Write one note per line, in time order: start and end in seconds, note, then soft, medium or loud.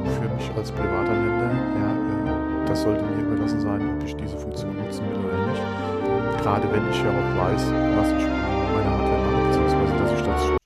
0.05 0.14 C2 medium
0.05 2.22 C2 medium
0.05 0.13 C3 medium
0.05 0.15 C4 medium
0.05 0.41 A4 medium
0.05 0.14 A4 medium
0.05 0.14 A5 medium
0.30 0.68 C5 soft
0.39 0.50 C2 medium
0.39 0.48 C3 soft
0.39 0.47 C4 medium
0.39 0.76 G4 medium
0.39 0.47 A4 medium
0.39 0.47 A5 soft
0.55 0.92 A3 soft
0.76 0.85 C2 medium
0.76 0.84 C3 medium
0.76 0.84 C4 soft
0.76 1.54 D4 medium
0.76 1.46 F4 medium
0.76 1.50 A4 medium
0.76 0.84 A4 soft
0.76 1.16 C5 soft
0.76 1.50 F5 medium
0.76 0.85 A5 soft
1.01 1.40 C4 soft
1.11 1.21 C2 soft
1.11 1.19 C3 soft
1.11 1.21 C4 soft
1.11 1.21 A4 soft
1.11 1.21 A5 soft
1.26 1.50 A#3 soft
1.49 1.58 C2 soft
1.49 1.58 C3 soft
1.49 1.90 C4 soft
1.49 1.58 C4 soft
1.49 2.27 C4 medium
1.49 2.24 D#4 soft
1.49 2.25 D#4 medium
1.49 1.58 A4 soft
1.49 1.86 C5 medium
1.49 2.25 D#5 soft
1.49 1.59 A5 soft
1.76 2.16 C3 soft
1.87 1.96 C2 soft
1.87 1.95 C3 soft
1.87 1.95 C4 soft
1.87 2.25 A4 soft
1.87 1.96 A4 soft
1.87 1.96 A5 soft
1.99 2.25 A3 soft
2.24 3.76 D2 soft
2.24 2.34 D2 soft
2.24 2.32 D3 soft
2.24 2.35 A#3 soft
2.24 3.03 C4 medium
2.24 3.03 D#4 medium
2.24 3.02 D#4 medium
2.24 4.19 A#4 soft
2.24 2.35 A#4 soft
2.24 3.05 D#5 soft
2.24 2.34 G5 soft
2.52 2.93 G4 soft
2.63 2.73 D2 soft
2.63 2.71 D3 soft
2.63 2.72 A#3 soft
2.63 2.72 A#4 soft
2.63 2.73 G5 soft
2.79 3.19 G3 soft
3.02 3.11 D2 soft
3.02 3.10 D3 soft
3.02 4.18 A#3 soft
3.02 3.10 A#3 soft
3.02 4.18 D4 soft
3.02 4.19 D4 soft
3.02 3.44 G4 soft
3.02 3.11 A#4 soft
3.02 4.19 D5 soft
3.02 3.10 G5 soft
3.30 3.71 A#3 soft
3.41 3.50 D2 soft
3.41 3.49 D3 soft
3.41 3.50 A#3 soft
3.41 3.49 A#4 soft
3.41 3.49 G5 soft
3.56 3.81 A3 soft
3.80 3.89 D2 soft
3.80 4.54 D2 soft
3.80 3.88 D3 soft
3.80 3.88 D4 soft
3.80 3.89 A4 soft
3.80 3.89 F#5 soft
4.06 4.47 A3 soft
4.17 4.27 D2 soft
4.17 4.25 D3 soft
4.17 4.29 D4 soft
4.17 4.28 A4 soft
4.17 4.29 F#5 soft
4.32 4.54 D4 soft
4.32 4.54 F#4 soft
4.56 5.98 G1 soft
4.56 5.97 G2 medium
4.56 6.67 G2 soft
4.56 5.62 G2 medium
4.56 4.91 D4 soft
4.56 5.98 A#4 soft
4.56 5.25 D5 soft
4.80 5.19 G4 soft
4.93 5.29 C4 medium
5.04 5.43 A#3 soft
5.27 6.01 A#3 soft
5.27 5.67 G4 soft
5.27 5.48 G4 medium
5.27 5.45 A#4 medium
5.27 5.98 D5 medium
5.27 6.00 G5 soft
5.27 5.46 A#5 medium
5.47 5.66 A4 medium
5.47 5.66 C5 medium
5.47 5.65 C5 medium
5.47 5.66 C6 medium
5.54 5.92 D4 soft
5.64 5.85 G4 medium
5.64 5.83 A#4 medium
5.64 5.81 A#5 medium
5.78 6.02 C4 soft
5.78 6.01 A4 medium
5.78 6.00 A4 medium
5.78 6.02 A5 medium
5.84 6.02 F4 medium
6.00 6.72 A#1 soft
6.00 6.71 A#2 soft
6.00 6.71 D4 soft
6.00 6.20 D4 medium
6.00 6.39 D4 soft
6.00 6.19 G4 medium
6.00 6.69 A#4 soft
6.00 6.72 A#4 medium
6.00 6.19 G5 medium
6.00 6.70 G5 soft
6.18 6.38 G4 medium
6.18 6.36 A#4 medium
6.18 6.37 A#4 medium
6.18 6.37 A#5 medium
6.26 6.63 D3 soft
6.35 6.54 F4 medium
6.35 6.51 A4 medium
6.35 6.53 A4 medium
6.35 6.54 A5 medium
6.49 6.72 A#3 soft
6.49 6.69 G4 medium
6.49 6.71 G5 medium
6.53 6.71 D#4 medium
6.53 6.72 G4 medium
6.69 8.79 C2 medium
6.69 8.80 C2 soft
6.69 8.80 C3 medium
6.69 8.10 C4 medium
6.69 7.44 D4 medium
6.69 7.42 F4 medium
6.69 8.12 A4 medium
6.69 7.07 C5 medium
6.69 7.43 F5 medium
6.69 7.42 A5 soft
6.94 7.32 G4 soft
7.07 7.42 D5 medium
7.20 7.57 C4 soft
7.41 8.34 C4 medium
7.41 8.31 D#4 medium
7.41 7.80 G4 soft
7.41 7.77 D#5 medium
7.41 8.29 D#5 medium
7.41 7.77 G5 medium
7.66 8.04 D#4 soft
7.75 8.13 F5 medium
7.75 8.12 G5 medium
7.90 8.13 D4 soft
8.11 8.82 C4 medium
8.11 8.51 D#4 medium
8.11 8.84 G4 medium
8.11 8.81 D#5 medium
8.11 8.81 F5 medium
8.30 8.51 D4 medium
8.30 8.49 F4 medium
8.30 8.48 F4 medium
8.30 8.49 F5 medium
8.38 8.75 G2 medium
8.47 8.67 D#4 medium
8.47 8.69 G4 medium
8.47 8.66 G4 medium
8.47 8.68 G5 medium
8.62 8.84 C4 soft
8.66 8.84 F4 medium
8.66 8.84 A4 medium
8.66 8.85 A5 medium
8.82 9.53 C2 medium
8.82 9.54 C3 medium
8.82 10.25 C4 medium
8.82 9.93 D#4 medium
8.82 9.90 G4 medium
8.82 9.93 G4 medium
8.82 9.54 A4 medium
8.82 9.53 D#5 medium
8.82 9.19 D#5 medium
8.82 9.92 G5 medium
9.09 9.46 C4 medium
9.18 9.54 D5 medium
9.34 9.54 D#4 soft
9.34 9.54 A4 medium
9.54 10.26 D2 medium
9.54 10.27 D3 medium
9.54 10.58 A#4 medium
9.54 9.90 C5 medium
9.54 10.27 D5 medium
9.80 10.18 A#3 medium
9.90 10.25 D4 medium
9.90 10.27 F4 medium
9.90 10.27 A#4 medium
9.90 10.30 F5 medium
10.04 10.26 D4 medium
10.04 10.26 D5 medium
10.26 10.58 D2 medium
10.26 10.58 D3 medium
10.26 10.58 A3 medium
10.26 10.58 D4 medium
10.26 10.58 F#4 medium
10.26 10.58 A4 medium
10.26 10.58 F#5 medium
10.54 10.58 C4 soft